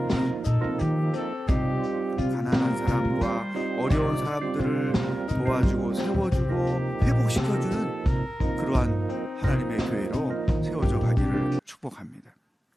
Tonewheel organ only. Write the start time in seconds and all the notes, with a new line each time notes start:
Already playing: F3 A#3 D#4
0.61 F3 A#3 D#4
1.48 G3 C4 F4
2.52 G3 C4 F4
3.54 G3 C4 F4
4.41 G3 C4 F4
5.46 G3 C4 F4
6.49 F3 A#3 D#4
7.54 F3 A#3 D#4
8.40 F3 A#3 D#4
9.44 F3 A#3 D#4
10.29 F3 A#3 D#4
11.33 F3 A#3 D4